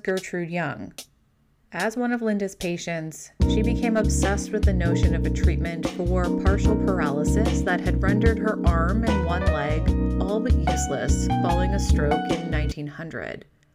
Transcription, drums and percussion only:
0.17 closed hi-hat
0.98 closed hi-hat
1.79 closed hi-hat
2.61 closed hi-hat
3.41 kick, closed hi-hat
3.64 closed hi-hat
3.82 closed hi-hat
4.04 closed hi-hat
4.22 snare, closed hi-hat
4.45 closed hi-hat
4.63 kick, closed hi-hat
4.85 closed hi-hat
5.03 kick, closed hi-hat
5.24 closed hi-hat
5.43 kick, closed hi-hat
5.65 closed hi-hat
5.83 snare, closed hi-hat
6.06 closed hi-hat
6.24 closed hi-hat
6.46 kick, snare, closed hi-hat
6.65 kick, closed hi-hat
6.87 closed hi-hat
7.06 closed hi-hat
7.27 closed hi-hat
7.45 snare, closed hi-hat
7.68 closed hi-hat
7.85 closed hi-hat
8.08 closed hi-hat
8.26 kick, closed hi-hat
8.47 closed hi-hat
8.67 kick, closed hi-hat
8.89 closed hi-hat
9.07 snare, closed hi-hat
9.29 closed hi-hat
9.46 kick, closed hi-hat
9.70 snare, closed hi-hat
9.88 kick, closed hi-hat
10.10 closed hi-hat
10.28 closed hi-hat
10.50 kick, closed hi-hat
10.68 snare, closed hi-hat
11.08 kick, closed hi-hat
11.31 closed hi-hat
11.50 closed hi-hat
11.89 kick, closed hi-hat
12.11 closed hi-hat
12.29 snare, closed hi-hat
12.52 closed hi-hat

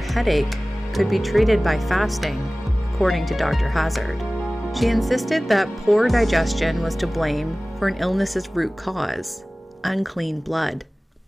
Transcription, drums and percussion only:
0.09 kick, closed hi-hat
0.52 finger snap, closed hi-hat
0.95 closed hi-hat
1.38 kick
2.23 finger snap
2.67 kick
3.53 kick
3.96 finger snap
4.81 kick, snare
6.09 kick, crash

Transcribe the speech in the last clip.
headache, could be treated by fasting according to Dr. Hazzard. She insisted that poor digestion was to blame for an illness's root cause unclean blood.